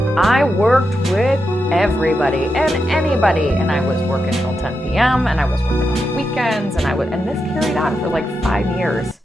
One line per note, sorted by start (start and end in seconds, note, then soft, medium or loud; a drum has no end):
0.00 0.21 G#2 medium
0.00 0.21 F3 soft
0.00 0.25 D#4 medium
0.00 0.25 G4 medium
0.00 0.20 A4 medium
0.00 0.22 A4 soft
0.00 0.24 B4 medium
0.00 0.07 C5 medium
0.00 0.25 D5 medium
0.00 0.21 G5 medium
0.00 0.21 D#6 medium
0.07 0.21 C5 medium
0.21 1.82 G2 medium
0.21 3.45 E3 medium
0.21 1.86 A3 soft
0.21 3.51 B3 medium
0.21 3.45 B4 medium
0.21 3.46 A5 medium
0.21 5.09 E6 medium
0.21 brush sweep soft
0.21 snare soft
0.26 2.23 G4 medium
0.26 0.57 B4 medium
1.04 snare soft
1.04 hi-hat pedal medium
1.48 1.66 F#4 medium
1.68 1.83 D#4 medium
1.86 2.64 D2 medium
1.86 3.48 A3 soft
1.86 1.90 E4 medium
1.86 brush sweep soft
1.91 3.52 E4 soft
2.07 2.36 F#4 medium
2.24 2.45 G4 medium
2.49 2.65 A4 medium
2.67 3.47 F2 medium
2.67 2.96 B4 medium
2.67 snare soft
2.67 hi-hat pedal soft
2.93 3.20 C#5 medium
3.09 3.29 D5 medium
3.32 3.47 D#5 medium
3.46 4.55 F#2 medium
3.46 5.12 E3 medium
3.46 5.13 A3 soft
3.46 5.11 A4 medium
3.46 3.76 E5 medium
3.46 5.11 F#5 medium
3.46 brush sweep soft
3.54 5.16 C4 soft
3.54 5.17 F#4 medium
3.72 3.90 C5 medium
4.32 snare soft
4.32 hi-hat pedal medium
4.60 4.85 E2 medium
4.87 5.12 C#2 medium
5.12 5.91 B1 medium
5.12 6.75 B4 medium
5.12 6.75 A5 medium
5.12 6.76 D#6 medium
5.12 brush sweep soft
5.70 6.79 D#3 medium
5.70 6.79 A3 soft
5.70 6.75 B3 medium
5.70 6.75 D#4 medium
5.70 6.79 F#4 medium
5.70 6.75 B4 medium
5.95 6.74 B2 medium
5.95 snare soft
5.95 hi-hat pedal soft
6.50 snare soft
6.76 8.10 E2 medium
6.76 9.11 A4 medium
6.76 9.11 F#5 medium
6.76 9.11 A5 medium
6.76 brush sweep soft
6.76 snare soft
6.83 7.33 A3 medium
6.83 7.59 E4 medium
6.83 7.58 F#4 soft
6.83 7.59 A4 medium
7.31 9.11 D3 soft
7.31 9.11 G3 soft
7.31 8.41 A3 soft
7.36 9.11 F#5 medium
7.61 8.40 B3 medium
7.61 8.40 G4 soft
7.61 8.40 B4 medium
7.61 snare soft
7.61 hi-hat pedal medium
7.66 8.41 F#4 medium
8.14 muted upright bass stroke soft
8.42 9.11 B1 medium
8.42 9.11 A3 soft
8.42 9.11 B3 soft
8.42 8.83 G4 soft
8.42 brush sweep soft
8.42 snare soft
8.84 9.09 G4 soft
9.05 9.11 A4 soft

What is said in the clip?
I worked with everybody and anybody and I was working till 10 p.m. and I was working on the weekends and I would and this carried on for like 5 years.